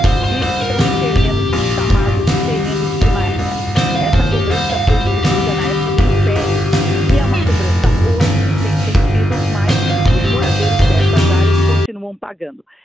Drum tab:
HH |o-o-o-o-o-o-o-o-|o-o-o-o-o-o-o-o-|o-o-o-o-o-o-o-o-|o-o-o-o-o-o-o-o-|
SD |----o-------o---|----o-------o---|----o-------o--o|----o-------o---|
BD |o-----o---o-----|o-----o---o-----|o-----o---o-----|o-----o---o-----|